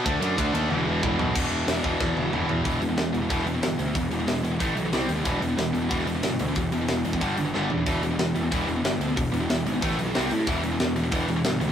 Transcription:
<<
  \new Staff \with { instrumentName = "Distorted electric guitar" } { \clef bass \time 4/4 \key d \major \tempo 4 = 184 <d a d'>8 <d a d'>8 <d a d'>8 <d a d'>8 <e, b, e>8 <e, b, e>8 <e, b, e>8 <e, b, e>8 | <e, b, e>4. <e, b, e>4. <e, b, e>4 | \key e \minor <e, b, e>8 <e, b,>16 <e, b,>16 <e, b,>8 <e, b,>16 <e, b,>16 <e, b, e>8 <e, b,>16 <e, b,>16 <e, b,>8 <e, b,>16 <e, b,>16 | <e, b,>8 <e, b,>16 <e, b,>16 <e, b,>8 <e, b,>16 <e, b,>16 <a, e a>8 <a, e>16 <a, e>16 <c g c'>8 <c g>16 <c g>16 |
<e, b, e>8 <e, b,>16 <e, b,>16 <e, b,>8 <e, b,>16 <e, b,>16 <e, b, e>8 <e, b,>16 <e, b,>16 <e, b,>8 <e, b,>16 <e, b,>16 | <e, b,>8 <e, b,>16 <e, b,>16 <e, b,>8 <e, b,>16 <e, b,>16 <g, d g>8 <g, d>16 <g, d>16 <g, d g>8 <g, d>16 <g, d>16 | <e, b, e>8 <e, b,>16 <e, b,>16 <e, b,>8 <e, b,>16 <e, b,>16 <e, b, e>8 <e, b,>16 <e, b,>16 <e, b,>8 <e, b,>16 <e, b,>16 | <e, b,>8 <e, b,>16 <e, b,>16 <e, b,>8 <e, b,>16 <e, b,>16 <a, e a>8 <a, e>16 <a, e>16 <c g c'>8 <c g>16 <c g>16 |
<e, b, e>8 <e, b,>16 <e, b,>16 <e, b,>8 <e, b,>16 <e, b,>16 <e, b, e>8 <e, b,>16 <e, b,>16 <e, b,>8 <e, b,>16 b,16 | }
  \new Staff \with { instrumentName = "Picked electric bass" } { \clef bass \time 4/4 \key d \major d,8 fis,8 d,8 dis,8 e,,8 e,,8 e,,8 b,,8 | e,,8 e,,8 e,,8 e,,8 e,8 e,,8 e,,8 e,8 | \key e \minor e,,8 e,,8 e,,8 e,,8 e,,8 e,,8 g,,8 d,8 | e,,8 e,,8 e,,8 e,,8 a,,8 b,,8 c,8 dis,8 |
e,,8 e,,8 e,,8 e,,8 e,,8 e,,8 g,,8 d,8 | e,,8 e,,8 e,,8 e,,8 g,,8 g,,8 g,,8 e,8 | e,,8 e,,8 e,,8 e,,8 e,,8 e,,8 g,,8 d,8 | e,,8 e,,8 e,,8 gis,,8 a,,8 b,,8 c,8 a,8 |
e,,8 e,,8 e,,8 e,,8 e,,8 e,,8 g,,8 d,8 | }
  \new DrumStaff \with { instrumentName = "Drums" } \drummode { \time 4/4 <bd cymr>8 cymr8 <bd cymr>8 cymr8 tommh4 <bd toml>8 tomfh8 | <cymc bd>4 <hho sn>8 bd8 <bd sn>8 tommh8 toml8 tomfh8 | <hho bd>8 hho8 <hho sn>8 hho8 <hho bd>16 sn16 hho8 <hho sn>8 hho8 | <hho bd>8 hho8 <hho sn>8 hho8 <hho bd>8 hho8 <hho sn>8 hho8 |
<hho bd>8 hho8 <hho sn>8 hho8 <hho bd>16 sn16 hho8 <hho sn>8 hho8 | <hho bd>8 hho8 <hho sn>8 hho16 bd16 <hho bd>8 hho8 sn8 tomfh8 | <hho bd>8 hho8 <hho sn>8 hho8 <hho bd>8 hho8 <hho sn>8 hho8 | <hho bd>8 hho8 <hho sn>8 hho8 <hho bd>16 sn16 hho8 <hho sn>8 hho8 |
<hho bd>8 hho8 <hho sn>8 hho8 <hho bd>8 hho8 <hho sn>8 hho8 | }
>>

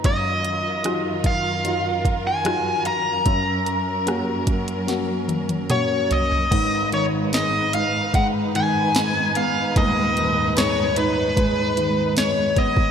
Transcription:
<<
  \new Staff \with { instrumentName = "Lead electric guitar" } { \time 4/4 \key aes \dorian \tempo 4 = 74 ees''4. f''4~ f''16 aes''8. bes''8~ | bes''2. des''8 ees''8~ | ees''8 des''8 ees''8 f''8 ges''8 aes''4 f''8 | ees''4 des''8 ces''4. des''8 ees''8 | }
  \new Staff \with { instrumentName = "String section" } { \time 4/4 \key aes \dorian << { <ges, bes'>1~ | <ges, bes'>1 | <aes, ces''>1~ | <aes, ces''>1 | } \\ { <ees f'>1 | <ges des'>1 | <aes ees'>1~ | <aes ees'>1 | } >> }
  \new Staff \with { instrumentName = "Grand piano" } { \time 4/4 \key aes \dorian ges,4 <ges ees' f'>4 <ges ees' f'>4 <ges ees' f'>4 | ges,4 <bes des' ges'>4 <bes des' ges'>4 <bes des' ges'>4 | <aes,, aes,>8 ees8 aes8 ees'8 aes8 ees8 aes8 ces'8 | <ees,, ees,>8 ees8 aes8 ees'8 aes8 ees8 aes8 ces'8 | }
  \new DrumStaff \with { instrumentName = "Drums" } \drummode { \time 4/4 <hh bd>8 hh8 <hh ss>8 <hh bd>8 hh8 <hh bd>8 <hh ss>8 hh8 | <hh bd>8 hh8 <hh ss>8 <hh bd>16 hh16 <hh sn>8 <hh tommh>16 <hh tommh>16 <hh toml>8 <hh tomfh>16 tomfh16 | <cymc hh bd>8 hh8 <hh sn>8 hh8 <hh bd>8 hh8 <hh sn>8 hh8 | <hh bd>8 hh8 <hh sn>8 hh8 <hh bd>8 hh8 <hh sn>8 <hh bd>16 bd16 | }
>>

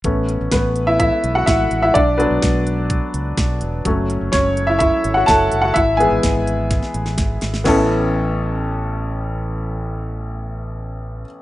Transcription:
<<
  \new Staff \with { instrumentName = "Upright piano" } { \time 4/4 \key a \major \tempo 4 = 126 r4 <b b'>8. <e' e''>16 <e' e''>8. <fis' fis''>16 <e' e''>8. <e' e''>16 | <d' d''>8 b'4. r2 | r4 <cis' cis''>8. <e' e''>16 <e' e''>8. <fis' fis''>16 <a' a''>8. <fis' fis''>16 | <e' e''>8 <gis' gis''>4. r2 |
<b cis' e' a'>1~ | <b cis' e' a'>1 | }
  \new Staff \with { instrumentName = "Upright piano" } { \time 4/4 \key a \major <a b cis'>8 r2. r8 | r8 <fis b d'>8 r2. | <fis a cis'>4. r2 r8 | r8 <e gis b>4. r2 |
a,,1~ | a,,1 | }
  \new Staff \with { instrumentName = "Fingered electric bass" } { \clef bass \time 4/4 \key a \major a,,8. a,,16 a,,4~ a,,16 r16 b,,8 a,,8 a,,8 | b,,8. b,,16 b,,4~ b,,16 r16 cis,8 b,,8 e,,8 | fis,,8. fis,,16 fis,,4~ fis,,16 r16 gis,,8 fis,,8 fis,,8 | gis,,8. gis,,16 gis,,4~ gis,,16 r16 a,,8 gis,,8 gis,,8 |
a,,1~ | a,,1 | }
  \new DrumStaff \with { instrumentName = "Drums" } \drummode { \time 4/4 <hh bd>8 hh8 <hh bd sn>8 hh8 <hh bd>8 hh8 <hh bd sn>8 hh8 | <hh bd>8 hh8 <hh bd sn>8 hh8 <hh bd>8 hh8 <hh bd sn>8 hh8 | <hh bd>8 hh8 <hh bd sn>8 hh8 <hh bd>8 hh8 <hh bd sn>8 hh8 | <hh bd>8 hh8 <hh bd sn>8 hh8 <hh bd sn>16 sn16 hh16 sn16 <hh bd sn>8 <hh sn>16 sn16 |
<cymc bd sn>4 r4 r4 r4 | r4 r4 r4 r4 | }
>>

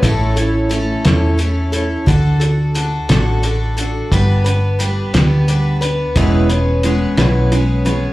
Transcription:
<<
  \new Staff \with { instrumentName = "Twelve-string acoustic guitar" } { \time 6/8 \key d \lydian \tempo 4. = 59 <a, a cis' e' a'>8 <cis' e' a'>8 <a cis' e' a'>8 <a, a cis' e' a'>8 <a cis' e' a'>8 <cis' e' a'>8 | <d d' fis' a'>8 <d' fis' a'>8 <d d' fis' a'>8 <d d' fis' a'>8 <d d' fis' a'>8 <d' fis' a'>8 | <g b d' b'>8 <b d' b'>8 <g b d' b'>8 <g b d' b'>8 <g b d' b'>8 <b d' b'>8 | <e, e gis b cis' b'>8 <gis b cis' b'>8 <gis b cis' b'>8 <e, e gis b cis' b'>8 <gis b cis' b'>8 <gis b cis' b'>8 | }
  \new Staff \with { instrumentName = "Clean electric guitar" } { \clef bass \time 6/8 \key d \lydian r2. | r2. | r2. | <e, e gis>8 <e, e>8 <e, e>8 <e, e>8 <e, e>8 <e, e>8 | }
  \new Staff \with { instrumentName = "Fingered electric bass" } { \clef bass \time 6/8 \key d \lydian a,,4. e,4. | d,4. a,,4. | g,,4. d,4. | e,,4. b,,4. | }
  \new DrumStaff \with { instrumentName = "Drums" } \drummode { \time 6/8 <hh bd>8 hh8 hh8 <hh sn>8 hh8 hh8 | <hh bd>8 hh8 hh8 <hh sn>8 hh8 hh8 | <hh bd>8 hh8 hh8 <hh sn>8 hh8 hh8 | <hh bd>8 hh8 hh8 <hh sn>8 hh8 hh8 | }
>>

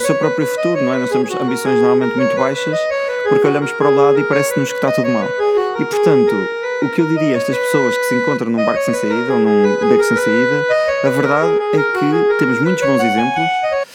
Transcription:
\new Staff \with { instrumentName = "Accordion" } { \time 6/8 \key b \major \tempo 4. = 112 cis''8 b'8 b'8 dis''8 cis''8 b'8 | gis'16. gis'32 fis'8 ais'8 gis'4 ais'8 | cis''8 b'8 b'8 dis''8 cis''8 b'8 | gis'8 fis'8 ais'8 gis'4 ais'8 |
cis''8 b'8 b'8 dis''8 cis''8 b'8 | gis'8 fis'8 ais'8 gis'4 ais'8~ | ais'8 b'8 ais'8 ais'8 dis''8 cis''8 | b'2~ b'8 r8 |
dis''8 cis''8 b'8 ais'8 gis'8 gis'8 | b'8 gis'8 ais'8 b'4. | dis''8 cis''8 b'8 ais'8 gis'8 gis'8 | ais'8 fis'8 gis'8 ais'4 b'8 |
cis''8 fis''8 gis''8 fis''8. dis''16 cis''8 | }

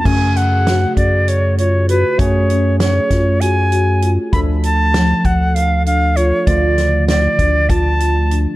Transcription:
<<
  \new Staff \with { instrumentName = "Flute" } { \time 7/8 \key fis \minor \tempo 4 = 98 gis''8 fis''4 d''8 cis''8 cis''8 b'8 | cis''4 cis''4 gis''4 r8 | b''8 a''4 fis''8 f''8 f''8 cis''8 | d''4 d''4 a''4 r8 | }
  \new Staff \with { instrumentName = "Marimba" } { \time 7/8 \key fis \minor cis'4 fis'4 r8 eis'8 fis'8~ | fis'8 cis'4 eis'8 fis'8 fis'8 eis'8 | d'4 f4 r8 d'8 f'8~ | f'8 cis4 d'8 f'8 f'8 d'8 | }
  \new Staff \with { instrumentName = "Tine electric piano" } { \time 7/8 \key fis \minor <cis a fis' gis'>2.~ <cis a fis' gis'>8 | <a cis' fis' gis'>2.~ <a cis' fis' gis'>8 | <f a d' a'>2.~ <f a d' a'>8 | <d f a f'>2.~ <d f a f'>8 | }
  \new Staff \with { instrumentName = "Analog synth bass" } { \clef bass \time 7/8 \key fis \minor fis,4. fis,2 | fis,4. fis,2 | d,4. d,2 | d,4. d,2 | }
  \new DrumStaff \with { instrumentName = "Drums" } \drummode { \time 7/8 <cymc bd>8 hh8 <hh sn>8 <hh bd>8 hh8 hh8 hh8 | <hh bd>8 hh8 <hh sn>8 <hh bd sn>8 hh8 hh8 hh8 | <hh bd>8 hh8 <hh sn>8 <hh bd>8 hh8 hh8 hh8 | <hh bd>8 <hh sn>8 <hh sn>8 <hh bd>8 <hh bd>8 hh8 hh8 | }
>>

